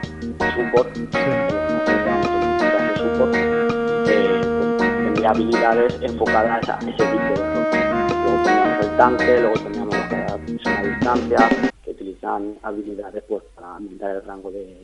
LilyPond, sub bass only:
\new Staff \with { instrumentName = "Sub bass" } { \clef bass \time 4/4 \key ees \minor \tempo 4 = 82 ees,8 ees,16 r16 aes,,8 bes,,8 ees,16 r16 des,16 des,16 ees,8 r8 | ees,8 ees,16 r16 aes,,8 bes,,8 ees,16 r16 des,16 des,16 ees,8 r8 | ees,8 ees,16 r16 aes,,8 bes,,8 ees,16 r16 des,16 des,16 ees,8 r8 | ees,8 ees,16 r16 aes,,8 bes,,8 ees,16 r16 des,16 des,16 ees,8 r8 | }